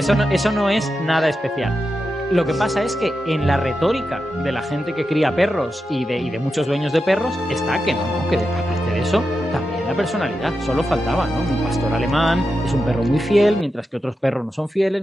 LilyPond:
<<
  \new Staff \with { instrumentName = "Oboe" } { \time 4/4 \key f \minor \tempo 4 = 72 bes''4. aes''8 g''4 e''4 | e''4 f''2 r4 | r1 | r1 | }
  \new Staff \with { instrumentName = "Violin section" } { \time 4/4 \key f \minor f''8 des''8 f''8 des''8 f''8 des''8 c''8 des''8 | f''8 c''8 f''8 c''8 f''8 c''8 f''8 <c'' aes''>8 | a''4. f''8 ees''4 f''4 | g''4. aes''8 bes''4 r8 f''8 | }
  \new Staff \with { instrumentName = "Viola section" } { \time 4/4 \key f \minor ees''4 des''8 f'8 g'2 | aes'2.~ aes'8 r8 | <f ees'>1 | <f des'>1 | }
  \new Staff \with { instrumentName = "Cello section" } { \time 4/4 \key f \minor des4 des4 bes,4 c4 | f,4 f,4 f,4 f,4 | a'4 f'4 a'4 bes'8 a'8 | g'8 f'8 ees'4 des'8 ees'8 f'4 | }
  \new Staff \with { instrumentName = "Violin section" } { \time 4/4 \key f \minor << { <des' aes'>8 f'8 <des' aes'>8 f'8 <g' bes'>8 <f' g'>8 <des' bes'>8 <c' c''>8 | <f' aes'>8 <c' f'>8 aes'8 g'8 f'8 aes'8 g'8 f'8 | c''1 | bes'1 | } \\ { r1 | r1 | a16 c'16 ees'16 f'16 ees'16 c'16 a16 c'16 ees'16 f'16 ees'16 c'16 a16 c'16 ees'16 f'16 | bes16 des'16 f'16 des'16 bes16 des'16 f'16 des'16 bes16 des'16 f'16 des'16 bes16 des'16 f'16 des'16 | } >> }
  \new Staff \with { instrumentName = "Double bass section" } { \clef bass \time 4/4 \key f \minor des,4 r4 bes,,4 c,4 | f,,4 r2. | f,1 | bes,,1 | }
>>